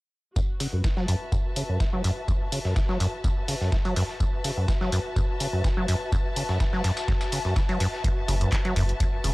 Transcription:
0.36 0.40 F#2 medium
0.36 9.34 F#4 medium
0.36 kick loud
0.36 tambourine medium
0.56 0.67 C#3 medium
0.56 9.34 B4 medium
0.56 snare soft
0.56 open hi-hat medium
0.56 tambourine medium
0.73 0.82 F#2 medium
0.84 0.88 E3 medium
0.84 kick loud
0.84 snare loud
0.84 tambourine medium
0.91 9.34 A5 medium
0.97 1.06 F#3 loud
0.97 9.34 E5 medium
0.97 snare soft
1.08 1.15 F#2 medium
1.08 open hi-hat medium
1.08 tambourine medium
1.32 1.36 F#2 medium
1.32 kick loud
1.32 tambourine medium
1.56 1.63 C#3 medium
1.56 open hi-hat loud
1.56 tambourine medium
1.69 1.78 F#2 medium
1.80 1.84 E3 medium
1.80 kick loud
1.80 snare loud
1.80 tambourine medium
1.93 2.02 F#3 medium
2.04 2.11 F#2 loud
2.04 open hi-hat medium
2.04 tambourine medium
2.28 2.32 F#2 medium
2.28 kick loud
2.28 tambourine medium
2.52 2.59 C#3 medium
2.52 open hi-hat loud
2.52 tambourine medium
2.65 2.74 F#2 medium
2.65 snare medium
2.76 2.80 E3 medium
2.76 kick loud
2.76 snare loud
2.76 tambourine medium
2.89 2.98 F#3 loud
2.89 snare soft
3.00 3.07 F#2 medium
3.00 open hi-hat medium
3.00 tambourine medium
3.24 3.28 F#2 loud
3.24 kick loud
3.24 tambourine medium
3.48 3.55 C#3 medium
3.48 open hi-hat medium
3.48 open hi-hat loud
3.61 3.70 F#2 medium
3.61 snare soft
3.72 3.76 E3 medium
3.72 kick loud
3.72 snare loud
3.72 tambourine medium
3.85 3.94 F#3 loud
3.85 closed hi-hat soft
3.96 4.03 F#2 loud
3.96 snare soft
3.96 open hi-hat medium
3.96 tambourine medium
4.09 snare soft
4.20 4.24 F#2 loud
4.20 kick loud
4.20 tambourine medium
4.44 4.51 C#3 medium
4.44 snare soft
4.44 open hi-hat loud
4.44 tambourine medium
4.57 4.66 F#2 medium
4.68 4.73 E3 medium
4.68 kick loud
4.68 snare loud
4.68 tambourine medium
4.81 4.90 F#3 loud
4.81 snare soft
4.92 4.99 F#2 medium
4.92 open hi-hat medium
4.92 tambourine medium
5.16 5.20 F#2 loud
5.16 kick loud
5.16 tambourine medium
5.40 5.47 C#3 medium
5.40 open hi-hat loud
5.40 tambourine medium
5.53 5.62 F#2 medium
5.64 5.68 E3 medium
5.64 kick loud
5.64 snare loud
5.64 tambourine medium
5.77 5.86 F#3 loud
5.88 5.95 F#2 loud
5.88 open hi-hat medium
5.88 tambourine medium
6.12 6.16 F#2 medium
6.12 kick loud
6.12 tambourine medium
6.36 6.43 C#3 medium
6.36 open hi-hat loud
6.36 tambourine medium
6.49 6.58 F#2 medium
6.49 snare soft
6.60 6.65 E3 medium
6.60 kick loud
6.60 snare loud
6.60 tambourine medium
6.73 6.82 F#3 medium
6.73 snare soft
6.84 6.91 F#2 loud
6.84 snare medium
6.84 open hi-hat medium
6.84 tambourine medium
6.97 snare loud
6.97 tambourine medium
7.08 7.12 F#2 loud
7.08 kick loud
7.08 snare medium
7.08 tambourine medium
7.21 snare loud
7.21 tambourine medium
7.32 7.39 C#3 medium
7.32 open hi-hat medium
7.32 open hi-hat loud
7.45 7.54 F#2 medium
7.45 snare soft
7.56 7.60 E3 medium
7.56 kick loud
7.56 snare loud
7.56 tambourine medium
7.69 7.78 F#3 loud
7.69 closed hi-hat soft
7.80 7.87 F#2 loud
7.80 snare soft
7.80 open hi-hat medium
7.80 tambourine medium
7.93 snare soft
8.04 8.08 F#2 loud
8.04 kick loud
8.04 closed hi-hat medium
8.04 tambourine medium
8.28 8.45 F#1 loud
8.28 8.35 C#3 medium
8.28 snare soft
8.28 open hi-hat loud
8.28 tambourine medium
8.41 8.50 F#2 medium
8.41 closed hi-hat soft
8.52 8.56 E3 medium
8.52 kick loud
8.52 snare loud
8.52 clap loud
8.52 closed hi-hat medium
8.52 tambourine medium
8.65 8.74 F#3 loud
8.65 snare soft
8.65 closed hi-hat soft
8.76 8.93 F#1 medium
8.76 8.83 F#2 loud
8.76 open hi-hat medium
8.76 tambourine medium
8.89 closed hi-hat soft
9.00 9.04 F#2 loud
9.00 kick loud
9.00 closed hi-hat medium
9.00 tambourine medium
9.24 9.34 E1 medium
9.24 9.31 C#3 medium
9.24 open hi-hat medium
9.24 tambourine medium

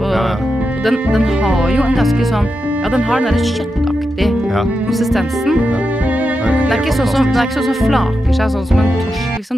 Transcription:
0.00 0.11 F1 medium
0.00 0.17 G3 medium
0.00 0.23 A4 medium
0.15 0.56 C2 medium
0.15 0.62 A3 medium
0.39 0.68 C4 medium
0.60 0.81 F1 medium
0.60 1.08 C4 medium
0.83 0.98 A4 medium
1.05 1.45 C2 medium
1.05 1.21 A3 medium
1.05 1.52 D4 medium
1.28 1.43 G4 medium
1.50 1.90 F1 medium
1.50 1.97 C4 medium
1.50 1.81 C4 medium
1.95 2.36 A#1 medium
1.95 2.42 A#3 medium
1.95 2.11 D4 medium
2.19 2.48 A#4 medium
2.41 2.81 F2 medium
2.41 3.98 D4 medium
2.63 2.92 D4 medium
2.85 3.06 A#1 medium
3.08 3.23 A#4 medium
3.30 3.71 F2 medium
3.30 3.46 A#3 medium
3.54 3.68 A4 medium
3.76 4.16 D2 medium
3.76 4.05 D4 medium
4.20 4.60 D#2 medium
4.20 4.69 G3 medium
4.20 4.36 A#3 medium
4.43 4.73 G4 medium
4.65 5.05 A#1 medium
4.65 5.11 A3 medium
4.88 5.17 A#3 medium
5.11 5.31 D#2 medium
5.11 5.60 C4 medium
5.33 5.48 G4 medium
5.56 5.96 A#1 medium
5.56 5.71 A#3 medium
5.56 6.04 D4 medium
5.78 5.93 G4 medium
6.01 6.41 D#2 medium
6.01 6.30 C4 medium
6.01 6.49 D#4 medium
6.46 6.86 D2 medium
6.46 6.61 C4 medium
6.46 6.94 D4 medium
6.69 6.98 A4 medium
6.91 7.31 A1 medium
6.91 8.49 C4 medium
7.14 7.43 C4 medium
7.36 7.56 D2 medium
7.59 7.73 A4 medium
7.80 8.20 A1 medium
7.80 7.95 A3 medium
8.03 8.18 A4 medium
8.25 8.65 D2 medium
8.25 8.55 C4 medium
8.70 9.11 F2 medium
8.70 9.13 A3 medium
8.70 8.86 C4 medium
8.70 9.37 G4 medium
8.70 9.37 F5 medium
8.70 9.37 A5 medium
8.70 frame drum medium
8.94 9.23 A4 medium
9.16 9.37 C2 medium
9.16 9.37 A#3 medium
9.16 9.37 D7 soft

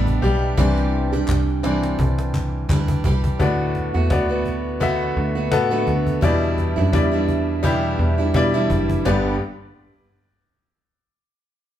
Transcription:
0.00 0.20 A1 medium
0.00 0.21 G3 medium
0.00 0.23 G3 soft
0.00 0.22 B3 medium
0.00 0.60 B3 soft
0.00 0.23 D4 medium
0.00 0.59 D4 medium
0.00 0.59 E4 medium
0.00 0.24 G4 medium
0.00 0.60 D5 loud
0.00 0.60 E5 loud
0.07 cajon bass medium
0.22 0.55 B1 loud
0.22 0.57 G3 medium
0.22 2.66 G3 medium
0.22 0.58 B3 medium
0.22 0.58 D4 medium
0.22 2.65 G4 medium
0.22 0.58 G4 medium
0.22 cajon slap soft
0.57 1.24 C2 loud
0.57 1.13 C3 loud
0.57 1.13 E3 loud
0.57 1.06 E3 medium
0.57 1.13 G3 medium
0.57 1.07 C4 soft
0.57 1.13 D4 medium
0.57 1.07 D4 medium
0.57 1.11 G4 loud
0.57 cajon bass loud
0.57 cajon slap medium
0.77 cajon slap medium
0.93 cajon slap soft
1.12 1.63 G3 medium
1.12 1.64 D4 medium
1.12 1.64 G4 medium
1.12 cajon slap medium
1.28 1.95 C2 medium
1.28 cajon bass loud
1.28 cajon slap medium
1.28 clap medium
1.49 cajon slap soft
1.63 2.68 E3 medium
1.63 1.95 E3 soft
1.63 2.69 G3 medium
1.63 1.95 C4 soft
1.63 1.96 D4 medium
1.63 2.70 D4 medium
1.63 2.70 G4 medium
1.63 cajon slap medium
1.84 cajon slap medium
1.99 2.66 C2 loud
1.99 cajon bass loud
2.19 cajon slap medium
2.34 cajon bass medium
2.34 clap medium
2.69 3.02 D2 loud
2.69 3.03 E3 medium
2.69 3.04 G3 medium
2.69 3.05 D4 medium
2.69 3.06 G4 medium
2.69 cajon bass loud
2.69 clap medium
2.88 cajon bass medium
3.04 3.38 C2 loud
3.04 3.39 E3 medium
3.04 3.40 G3 medium
3.04 3.41 D4 medium
3.04 3.41 G4 medium
3.04 cajon bass loud
3.24 cajon bass medium
3.39 3.91 D2 loud
3.39 4.42 A2 medium
3.39 3.95 D3 medium
3.39 3.95 A3 medium
3.39 3.94 B3 medium
3.39 3.94 F#4 medium
3.39 3.93 F#4 medium
3.39 3.95 D5 medium
3.39 cajon bass loud
3.75 cajon bass medium
3.75 cajon slap soft
3.94 4.09 E2 medium
3.94 4.31 A3 soft
3.94 4.29 B3 medium
3.94 4.28 F#4 medium
4.10 5.13 D2 loud
4.10 4.65 B3 medium
4.10 4.65 F#4 medium
4.10 4.66 D5 medium
4.10 cajon bass loud
4.10 cajon slap medium
4.29 4.79 A3 soft
4.29 4.80 B3 medium
4.29 4.81 F#4 medium
4.45 cajon bass soft
4.45 cajon slap soft
4.80 5.36 D3 medium
4.80 5.36 A3 medium
4.80 5.35 B3 medium
4.80 5.36 B3 medium
4.80 5.36 F#4 medium
4.80 5.34 F#4 medium
4.80 5.36 E5 medium
4.80 cajon bass loud
5.00 cajon slap soft
5.16 5.53 D2 medium
5.16 cajon slap soft
5.35 5.71 A3 soft
5.35 5.70 B3 medium
5.35 5.70 F#4 medium
5.51 5.85 A2 loud
5.51 6.06 B3 medium
5.51 6.06 F#4 medium
5.51 6.06 A4 loud
5.51 cajon bass loud
5.51 cajon slap loud
5.71 6.21 D3 medium
5.71 6.22 A3 medium
5.71 6.23 B3 medium
5.71 6.22 F#4 medium
5.87 6.20 D2 medium
5.87 cajon bass medium
5.87 cajon slap soft
6.07 cajon bass medium
6.21 6.74 E2 loud
6.21 7.25 B2 medium
6.21 6.77 E3 medium
6.21 6.76 G3 medium
6.21 6.77 G3 medium
6.21 6.76 D4 medium
6.21 6.77 E4 medium
6.21 6.75 E4 medium
6.21 6.77 D5 medium
6.21 cajon bass loud
6.58 cajon bass medium
6.58 cajon slap soft
6.76 6.92 F#2 medium
6.76 7.13 E3 medium
6.76 7.12 G3 medium
6.76 7.11 D4 medium
6.76 7.10 E4 medium
6.93 7.95 E2 loud
6.93 7.47 G3 medium
6.93 7.48 E4 medium
6.93 7.48 D5 medium
6.93 cajon bass loud
6.93 cajon slap medium
7.11 7.62 E3 soft
7.11 7.63 G3 medium
7.11 7.63 D4 medium
7.11 7.63 E4 medium
7.28 cajon bass medium
7.28 cajon slap soft
7.63 8.19 E2 medium
7.63 8.19 B2 medium
7.63 8.19 E3 medium
7.63 8.17 G3 medium
7.63 8.19 G3 medium
7.63 8.18 D4 medium
7.63 8.18 E4 medium
7.63 8.17 E4 loud
7.63 8.18 G4 medium
7.63 cajon bass loud
7.83 cajon slap soft
7.99 8.32 E2 medium
7.99 cajon slap soft
8.18 8.54 E3 soft
8.18 8.54 G3 soft
8.18 8.53 D4 medium
8.18 8.53 E4 medium
8.34 8.67 B2 medium
8.34 8.88 G3 medium
8.34 8.89 E4 medium
8.34 8.89 D5 loud
8.34 cajon bass loud
8.34 cajon slap medium
8.54 9.05 E2 medium
8.54 9.05 B2 medium
8.54 9.06 E3 medium
8.54 9.05 G3 medium
8.54 9.05 D4 medium
8.54 9.05 E4 medium
8.70 9.03 F#1 loud
8.70 cajon bass medium
8.90 cajon bass medium
9.05 9.38 G1 loud
9.05 9.34 G2 medium
9.05 9.38 G2 medium
9.05 9.35 D3 medium
9.05 9.35 G3 medium
9.05 9.39 B3 medium
9.05 9.35 B3 medium
9.05 9.35 D4 medium
9.05 9.38 G4 medium
9.05 9.36 G4 medium
9.05 9.39 D5 medium
9.05 cajon bass loud
9.05 cajon slap loud

